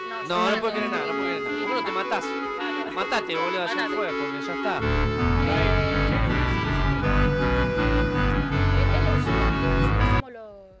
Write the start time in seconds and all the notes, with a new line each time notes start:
Already playing: F#4
0.35 A3 A4
0.73 B3 F#4
0.91 G#4
1.09 C#4
1.47 D4
1.66 E4
1.85 F#4 A4
2.03 B4
2.22 C#4 A4
2.41 G#4
2.59 D4 F#4
2.96 F#4 G#4
3.33 E4 A4
3.70 D4 F#4
3.89 G#4
4.07 C#4 A4
4.43 G#4
4.62 F#4
4.80 D1 D2 D4 A4
5.17 E1 E2 B3
5.36 C#4
5.54 F#1 F#2
5.91 G1 G2
6.09 A1 A2
6.28 B1 B2 D4 G4
6.46 E4
6.65 F#1 F#2 D4
6.84 C#4
7.02 G1 G2 B3 B4
7.40 B1 B2 C#4
7.76 A1 A2 D4
8.13 G1 G2 B3
8.32 C#4
8.50 F#1 F#2 D4 A4
8.88 C#4
9.06 B3
9.25 A1 A2 C#4 F#4 A4
9.62 F#1 F#2 B4
9.80 G#1 G#2
9.99 B3 E4 C#5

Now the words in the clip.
No, No, no puedo creer nada, no puedo creer nada. ¿Por qué no te matás? Claro. Matate, boludo, ya fue, porque ya está. Eh, Keanu Reeves es un protagonista de la vida. Sí, O sea, él, es el Sí. protagonista. Nosotros somos los.